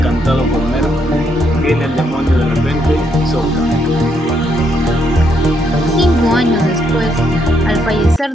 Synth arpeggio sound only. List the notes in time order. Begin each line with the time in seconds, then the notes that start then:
0.25 A#2
0.54 D#2
0.83 D#3
1.12 D3
1.41 D#2
1.70 A#2
1.98 D#3
2.27 D#2
2.56 A#2
2.85 D#2
3.14 D#3
3.43 D3
3.72 A#2
4.01 A#2
4.29 D#2
4.58 D#2
4.87 A#2
5.16 D#2
5.45 D#3
5.73 D3
6.02 D#2
6.31 A#2
6.60 D#3
6.89 D#2
7.18 A#2
7.47 D#2
7.76 D#3
8.05 D#2